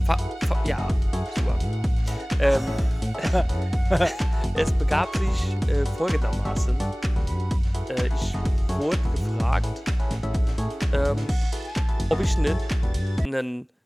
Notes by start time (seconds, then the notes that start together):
Already playing: F#2 F#5
0.07 snare, closed hi-hat
0.18 E4 F#4 G#4 A4 B4, closed hi-hat, open hi-hat
0.31 closed hi-hat
0.42 kick, snare, clap, closed hi-hat, ride
0.55 E4 F#4 G#4 A4 B4, closed hi-hat
0.65 F#1, closed hi-hat, open hi-hat
0.78 F#1 E4 F#4 G#4 A4 D#5, snare, closed hi-hat
0.90 kick, closed hi-hat, ride
1.02 open hi-hat
1.13 F#2 E4 F#4 G#4 A4 C#5, closed hi-hat, open hi-hat
1.26 snare, closed hi-hat
1.37 kick, snare, clap, closed hi-hat, ride
1.49 E1 E4 F#4 G#4 A4 B4, closed hi-hat
1.60 A2, closed hi-hat, open hi-hat
1.73 closed hi-hat
1.84 kick, closed hi-hat, ride
1.96 snare, closed hi-hat
2.08 C#4 E4 G#4 A4 B4, closed hi-hat, open hi-hat
2.20 closed hi-hat
2.31 kick, snare, clap, closed hi-hat, ride
2.44 C#4 E4 G#4 A4 B4, snare, closed hi-hat
2.54 A1, closed hi-hat, open hi-hat
2.67 A1 C#4 E4 G#4 A4 E5, snare, closed hi-hat
2.78 kick, closed hi-hat, ride
2.91 closed hi-hat
3.02 A2, closed hi-hat, open hi-hat
3.15 C#4 E4 G#4 A4 E5, closed hi-hat
3.26 kick, snare, clap, closed hi-hat, ride
3.38 E1, snare, closed hi-hat
3.49 F#2 C#4 E4 G#4 A4 B4, closed hi-hat, open hi-hat
3.62 closed hi-hat
3.73 F#5, kick, closed hi-hat, ride
3.85 snare, closed hi-hat
3.97 E4 F#4 G#4 A4 B4, closed hi-hat, open hi-hat
4.09 A5, closed hi-hat
4.20 kick, snare, clap, closed hi-hat, ride
4.33 E4 F#4 G#4 A4 B4, closed hi-hat
4.44 F#1, closed hi-hat, open hi-hat
4.56 F#1 E4 F#4 G#4 A4 D#5, snare, closed hi-hat
4.67 kick, closed hi-hat, ride
4.80 open hi-hat
4.91 F#2 E4 F#4 G#4 A4 C#5, closed hi-hat, open hi-hat
5.04 C#6, snare, closed hi-hat
5.15 kick, snare, clap, closed hi-hat, ride
5.27 E1 D4 F#4 G4 A4 B4, closed hi-hat
5.38 G2, closed hi-hat, open hi-hat
5.51 closed hi-hat
5.62 kick, closed hi-hat, ride
5.74 snare, closed hi-hat
5.86 D4 F#4 G4 A4 B4, closed hi-hat, open hi-hat
5.98 C#6, closed hi-hat
6.09 kick, snare, clap, closed hi-hat, ride
6.22 D4 F#4 G4 A4 B4, snare, closed hi-hat
6.32 G1, closed hi-hat, open hi-hat
6.45 G1 D4 F#4 G4 A4 E5 C#6, snare, closed hi-hat
6.56 C#6, kick, closed hi-hat, ride
6.69 closed hi-hat
6.80 G2 D4 F#4 G4 A4 D5, closed hi-hat, open hi-hat
6.93 closed hi-hat
7.03 kick, clap, closed hi-hat, ride
7.16 D1 D4 F#4 G4 A4 B4, snare, closed hi-hat
7.27 F#2 B5, closed hi-hat, open hi-hat
7.40 closed hi-hat
7.51 kick, closed hi-hat, ride
7.63 snare, closed hi-hat
7.74 E4 F#4 G#4 A4 B4, closed hi-hat, open hi-hat
7.87 closed hi-hat
7.98 kick, snare, clap, closed hi-hat, ride
8.10 E4 F#4 G#4 A4 B4, closed hi-hat
8.21 F#1, closed hi-hat, open hi-hat
8.34 F#1 E4 F#4 G#4 A4 D#5, snare, closed hi-hat
8.45 kick, closed hi-hat, ride
8.58 open hi-hat
8.69 F#2 E4 F#4 G#4 A4 C#5, closed hi-hat, open hi-hat
8.81 snare, closed hi-hat
8.93 kick, snare, clap, closed hi-hat, ride
9.05 E1 E4 F#4 G#4 A4 B4, closed hi-hat
9.16 A2, closed hi-hat, open hi-hat
9.29 closed hi-hat
9.40 kick, closed hi-hat, ride
9.52 snare, closed hi-hat
9.64 C#4 E4 G#4 A4 B4, closed hi-hat, open hi-hat
9.76 closed hi-hat
9.87 kick, snare, clap, closed hi-hat, ride
10.00 C#4 E4 G#4 A4 B4, snare, closed hi-hat
10.10 A1, snare, closed hi-hat, open hi-hat
10.23 A1 C#4 E4 G#4 A4 E5, closed hi-hat
10.34 kick, closed hi-hat, ride
10.46 snare, closed hi-hat, open hi-hat
10.58 A2 C#4 E4 G#4 A4 C#5, snare, open hi-hat
10.70 closed hi-hat
10.82 kick, snare, clap, closed hi-hat, ride
10.94 E1 C#4 E4 G#4 A4 B4, closed hi-hat
11.05 A2, closed hi-hat, open hi-hat
11.17 snare, closed hi-hat
11.29 F#5 A6, kick, closed hi-hat, crash
11.41 snare, closed hi-hat
11.53 E4 F#4 G#4 A4 B4, closed hi-hat, open hi-hat, ride
11.65 A5, closed hi-hat
11.75 kick, snare, clap, closed hi-hat
11.89 E4 F#4 G#4 A4 B4, closed hi-hat
12.00 F#1, closed hi-hat, open hi-hat, ride
12.12 F#1 E4 F#4 G#4 A4 D#5, snare, closed hi-hat
12.23 A5, kick, closed hi-hat
12.36 open hi-hat
12.47 F#2 E4 F#4 G#4 A4 C#5, kick, closed hi-hat, open hi-hat, ride
12.60 snare, closed hi-hat
12.71 kick, snare, clap, closed hi-hat
12.83 E1 D4 F#4 G4 A4 B4, closed hi-hat
12.94 G2, closed hi-hat, open hi-hat, ride
13.07 closed hi-hat
13.18 E5, kick, closed hi-hat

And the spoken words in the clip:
Fa fa ja, super. Ähm, es begab sich äh, folgendermaßen. Äh, ich wurde gefragt, ähm, ob ich nicht einen,